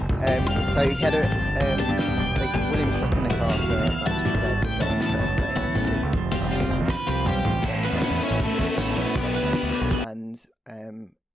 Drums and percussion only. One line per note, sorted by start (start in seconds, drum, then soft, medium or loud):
0.09 kick loud
0.09 floor tom medium
0.28 floor tom medium
0.56 floor tom medium
0.85 kick loud
0.85 floor tom medium
1.03 floor tom medium
1.23 mid tom medium
1.32 floor tom medium
1.60 kick loud
1.60 floor tom medium
1.80 floor tom medium
1.99 snare medium
2.08 floor tom medium
2.17 mid tom medium
2.36 kick loud
2.36 floor tom medium
2.56 floor tom medium
2.74 mid tom medium
2.84 floor tom medium
3.12 kick loud
3.12 floor tom medium
3.31 floor tom medium
3.50 snare medium
3.59 floor tom medium
3.87 kick loud
3.87 floor tom medium
4.07 floor tom medium
4.25 mid tom medium
4.35 floor tom medium
4.62 kick loud
4.62 floor tom medium
4.81 floor tom medium
5.01 snare medium
5.09 floor tom medium
5.19 mid tom medium
5.38 kick loud
5.38 floor tom medium
5.57 floor tom medium
5.75 mid tom medium
5.85 floor tom medium
6.13 kick loud
6.13 floor tom medium
6.32 floor tom loud
6.60 floor tom medium
6.88 kick loud
6.88 snare medium
7.26 mid tom loud
7.45 floor tom medium
7.64 kick loud
7.64 crash loud
7.83 ride medium
8.02 snare loud
8.02 ride medium
8.21 ride medium
8.40 kick loud
8.40 ride loud
8.59 kick medium
8.59 ride medium
8.78 snare loud
8.78 ride loud
8.97 ride medium
9.15 kick loud
9.15 ride medium
9.34 ride medium
9.53 snare loud
9.53 ride loud
9.72 snare soft
9.72 ride medium
9.91 kick loud
9.91 ride loud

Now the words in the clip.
Um, so he had a um, they Williams stuck him in a car for about two thirds of a day on the first day, and then they gave him the final third of uh, day running on the Wednesday. And um,